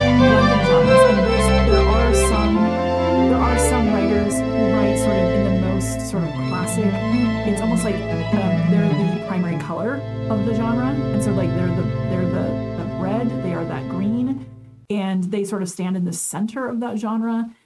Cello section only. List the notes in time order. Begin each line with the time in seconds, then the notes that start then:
Already playing: B3
0.40 G3
0.84 A3
1.27 G3
1.70 E3
2.13 G3
2.55 A3
2.98 C4
3.42 D4
3.86 B3
4.31 C4
6.13 E3
6.26 D3
6.36 C3
6.57 E3
6.70 F3
6.80 G3
7.01 A3
7.14 B3
7.24 A3
7.45 G3
7.67 F3
7.89 E3
8.11 E3
8.33 G#3
8.45 E3
8.67 F3
8.78 E3
8.90 D3
9.01 E3
9.25 F3
9.38 E3
9.50 D3
9.74 C3